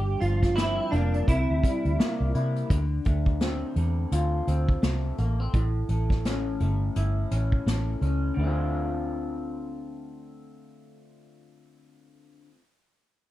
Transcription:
0.00 0.15 G1 loud
0.00 1.36 G2 medium
0.00 0.19 G4 loud
0.20 0.78 G1 medium
0.20 1.36 F3 medium
0.20 0.54 F4 medium
0.20 closed hi-hat medium
0.43 kick medium
0.43 snare soft
0.43 closed hi-hat medium
0.56 2.02 C4 medium
0.56 0.93 E4 medium
0.56 snare loud
0.56 closed hi-hat medium
0.91 1.21 F1 medium
0.91 1.36 A#3 medium
0.91 1.28 D4 medium
0.91 closed hi-hat medium
1.14 closed hi-hat medium
1.27 1.45 C2 medium
1.27 2.70 C3 medium
1.27 2.30 E4 medium
1.27 kick medium
1.27 closed hi-hat medium
1.50 1.61 D2 medium
1.63 2.78 G3 medium
1.63 kick medium
1.63 closed hi-hat medium
1.85 1.96 D2 medium
1.85 closed hi-hat soft
1.99 2.78 A#3 medium
1.99 snare loud
1.99 closed hi-hat medium
2.20 2.32 C2 medium
2.34 2.63 C3 medium
2.34 2.79 E4 medium
2.34 closed hi-hat medium
2.56 closed hi-hat medium
2.70 2.98 D2 medium
2.70 5.54 D3 medium
2.70 kick loud
2.70 closed hi-hat medium
3.05 3.62 D2 medium
3.05 3.77 A3 medium
3.05 kick medium
3.05 closed hi-hat medium
3.26 kick medium
3.41 4.47 C4 medium
3.41 snare medium
3.41 closed hi-hat medium
3.76 4.04 E2 medium
3.76 4.83 A3 medium
3.76 closed hi-hat medium
4.12 4.40 D2 medium
4.12 5.62 F4 medium
4.12 closed hi-hat medium
4.47 4.76 D2 medium
4.47 5.18 C4 medium
4.47 closed hi-hat medium
4.69 kick medium
4.83 5.11 C2 medium
4.83 5.89 A3 medium
4.83 snare loud
4.83 closed hi-hat medium
5.18 5.47 A1 medium
5.18 5.40 A#3 medium
5.18 closed hi-hat medium
5.40 5.62 C4 soft
5.54 5.82 A1 medium
5.54 8.37 A2 medium
5.54 kick medium
5.54 closed hi-hat medium
5.89 6.62 A1 medium
5.89 6.61 A3 medium
5.89 closed hi-hat medium
6.10 kick medium
6.10 snare soft
6.25 7.30 C#4 medium
6.25 snare medium
6.25 closed hi-hat medium
6.60 6.88 G1 medium
6.60 7.67 A3 medium
6.60 closed hi-hat medium
6.96 7.24 G1 medium
6.96 8.46 E4 medium
6.96 closed hi-hat medium
7.31 7.59 A1 medium
7.31 8.01 C#4 medium
7.31 closed hi-hat medium
7.52 kick medium
7.66 7.94 A1 medium
7.66 8.39 A3 medium
7.66 snare loud
7.66 closed hi-hat medium
8.01 8.30 C#2 medium
8.01 8.43 C#4 medium
8.01 closed hi-hat medium
8.34 12.46 D2 medium
8.34 12.48 D3 medium
8.40 12.53 A3 medium
8.44 12.57 C4 medium
8.44 12.61 F4 medium

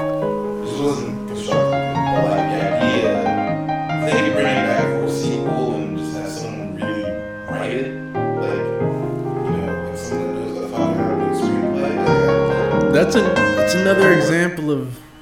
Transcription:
0.00 0.21 D#3 soft
0.00 0.21 D#4 medium
0.00 0.19 A#4 soft
0.00 0.22 C#5 medium
0.22 0.64 G#3 medium
0.22 1.48 D#4 soft
0.22 0.43 G#4 soft
0.22 1.30 B4 medium
0.44 0.85 G#4 soft
0.66 1.07 G#3 soft
0.87 1.28 G#4 medium
1.08 1.50 G#3 medium
1.30 1.51 G#4 medium
1.51 1.94 C#3 medium
1.51 1.72 C#4 soft
1.51 2.14 G#4 soft
1.51 1.73 C#5 loud
1.72 2.15 C#4 soft
1.72 1.95 F5 medium
1.95 2.17 C#3 medium
1.95 2.06 A#5 medium
2.06 2.17 G#5 medium
2.16 2.59 D#3 medium
2.16 2.78 C#4 soft
2.16 2.78 G4 soft
2.16 2.38 D#5 loud
2.38 2.80 D#4 soft
2.38 2.60 G5 medium
2.60 2.82 D#3 medium
2.60 2.71 F5 medium
2.71 2.82 D#5 medium
2.81 3.25 G#2 medium
2.81 3.43 C4 soft
2.81 3.43 D#4 soft
2.81 2.93 C5 loud
2.93 3.04 C#5 medium
3.04 3.46 G#3 medium
3.04 3.15 D#5 medium
3.15 3.26 F5 medium
3.26 3.47 G#2 medium
3.26 3.37 G5 medium
3.38 3.48 F5 medium
3.47 3.88 D#3 medium
3.47 4.09 C#4 soft
3.47 3.67 D#4 soft
3.47 3.69 D#5 medium
3.69 4.11 D#4 soft
3.69 3.91 G5 medium
3.89 4.11 D#3 medium
3.89 4.01 F5 loud
4.02 4.13 D#5 medium
4.12 4.55 G#2 medium
4.12 4.75 C4 soft
4.12 4.75 D#4 soft
4.12 4.34 C5 loud
4.33 4.77 G#3 medium
4.33 4.45 D#5 medium
4.45 4.56 G5 medium
4.56 4.78 G#2 medium
4.56 4.68 F5 medium
4.68 4.79 D#5 medium
4.78 5.22 C#3 medium
4.78 4.99 C#4 soft
4.78 5.32 F4 soft
4.78 5.24 A#4 medium
5.00 5.45 C#4 soft
5.23 5.46 C#3 soft
5.23 5.35 G#4 medium
5.33 5.46 F4 medium
5.46 5.90 D#3 medium
5.46 6.79 A#3 soft
5.46 5.67 D#4 soft
5.46 6.60 G4 medium
5.69 6.12 D#4 soft
5.92 6.35 D#3 soft
6.13 6.58 D#4 soft
6.37 6.82 D#3 soft
6.60 6.82 D#4 soft
6.82 7.47 G#2 soft
6.82 7.05 C5 medium
7.03 7.49 D#5 medium
7.48 8.11 D#3 soft
7.48 8.11 C4 soft
7.48 8.11 D#4 soft
7.48 8.15 C5 medium
8.15 8.79 A#2 soft
8.15 8.77 D#3 soft
8.15 8.77 C#4 soft
8.15 8.78 D#4 soft
8.15 8.37 G4 medium
8.36 8.48 A#4 medium
8.49 8.59 C5 medium
8.58 8.81 A#4 medium
8.80 9.44 C3 medium
8.80 9.42 D#3 soft
8.80 9.42 C4 soft
8.80 9.43 D#4 soft
8.80 9.03 G#4 medium
9.02 9.24 F4 medium
9.25 9.36 G4 medium
9.36 9.45 G#4 medium
9.47 10.10 F2 medium
9.47 9.68 G#4 medium
9.68 10.11 C5 medium
10.11 10.73 F3 soft
10.11 10.73 C4 soft
10.11 10.76 G#4 medium
10.77 11.40 G2 medium
10.77 11.38 E3 soft
10.77 11.38 A#3 soft
10.77 11.39 C4 soft
10.77 10.87 E4 medium
10.88 10.99 F4 medium
10.98 11.09 G4 medium
11.10 11.20 G#4 medium
11.20 11.42 G4 medium
11.42 12.05 G#2 medium
11.42 12.03 F3 soft
11.42 12.04 G#3 soft
11.42 12.04 C4 soft
11.42 11.64 F4 medium
11.63 11.85 D#4 medium
11.84 11.96 F4 medium
11.97 12.07 G4 medium
12.06 12.70 C#2 medium
12.06 12.68 F3 medium
12.06 12.68 G#3 medium
12.06 12.69 C#4 medium
12.06 12.28 A#4 loud
12.28 12.50 C#5 medium
12.50 12.61 C5 medium
12.61 12.72 G#4 medium
12.71 13.35 D#2 medium
12.71 13.33 D#3 soft
12.71 13.34 G3 medium
12.71 13.34 C#4 medium
12.71 13.15 A#4 loud
13.15 13.26 C5 medium
13.25 13.37 C#5 medium
13.36 14.00 G#2 medium
13.36 13.58 C5 loud
13.57 14.02 D#5 loud
14.02 14.31 D#3 medium
14.02 14.31 G#3 medium
14.02 14.31 D#4 medium
14.02 14.31 C5 loud

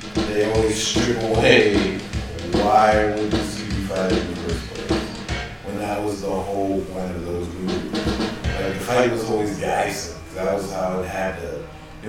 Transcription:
0.01 snare soft
0.01 ride medium
0.15 kick medium
0.15 snare loud
0.15 ride medium
0.41 snare soft
0.41 ride medium
0.55 kick medium
0.55 snare soft
0.55 ride loud
0.81 snare soft
0.81 ride medium
0.94 kick medium
0.94 snare loud
0.94 ride medium
1.21 snare soft
1.21 ride medium
1.34 kick medium
1.34 snare soft
1.34 ride medium
1.60 snare soft
1.60 ride medium
1.74 kick medium
1.74 snare loud
1.74 ride medium
1.99 snare soft
1.99 ride medium
2.13 kick medium
2.13 snare soft
2.13 ride medium
2.39 snare soft
2.39 ride medium
2.52 kick medium
2.52 snare loud
2.52 ride medium
2.78 snare soft
2.78 ride medium
2.92 kick medium
2.92 snare soft
2.92 ride medium
3.17 snare soft
3.17 ride medium
3.31 kick medium
3.31 snare loud
3.31 ride medium
3.56 snare soft
3.56 ride medium
3.70 kick medium
3.70 snare soft
3.70 ride medium
3.96 snare soft
3.96 ride medium
4.10 kick medium
4.10 snare loud
4.10 ride medium
4.35 snare soft
4.35 ride medium
4.49 kick medium
4.49 snare soft
4.49 ride medium
4.75 snare soft
4.75 ride medium
4.89 kick medium
4.89 snare loud
4.89 ride medium
5.15 snare soft
5.15 ride medium
5.28 kick medium
5.28 snare soft
5.28 crash medium
5.28 ride medium
7.67 snare medium
7.93 snare medium
8.05 kick medium
8.05 snare medium
8.19 snare loud
8.44 kick loud
8.44 crash medium

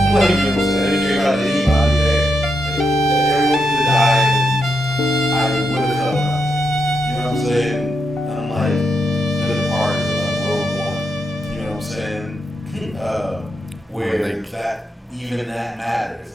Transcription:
0.00 1.63 G1 medium
0.00 1.63 G3 medium
0.00 0.23 G5 loud
0.21 0.57 F5 medium
0.56 1.64 D4 soft
0.56 1.64 G4 soft
0.56 1.64 A#4 soft
0.56 1.28 F5 medium
1.26 1.35 C5 soft
1.34 1.69 D5 medium
1.67 3.84 D2 medium
1.67 3.84 D3 soft
1.67 2.45 D5 medium
2.43 2.82 F5 medium
2.78 3.84 D4 soft
2.78 3.85 G4 soft
2.78 3.85 A4 soft
2.78 3.55 G5 medium
3.54 4.63 A5 medium
3.87 6.09 C3 medium
4.64 5.78 F5 medium
4.98 6.09 C4 soft
4.98 6.10 D#4 soft
4.98 6.10 A4 soft
5.77 6.14 G5 medium
6.13 8.56 D3 soft
6.13 7.72 F#5 medium
7.32 8.57 C4 soft
7.32 8.57 D4 soft
7.32 8.58 F#4 soft
7.74 8.14 D5 soft
8.17 8.58 F#5 soft
8.55 12.67 G2 soft
8.55 12.69 D3 soft
8.60 12.70 G3 soft
8.60 12.71 A#3 soft
8.64 12.72 D4 soft
8.64 12.73 A#4 soft
8.64 12.02 D5 medium

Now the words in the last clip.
like, you know what I'm saying? I didn't care about anybody there. Like, that everyone could have died, and I would have felt nothing. You know what I'm saying? And I'm Unlike The Departed like Rogue One. You know what I'm saying? uh, where they- that even that matters.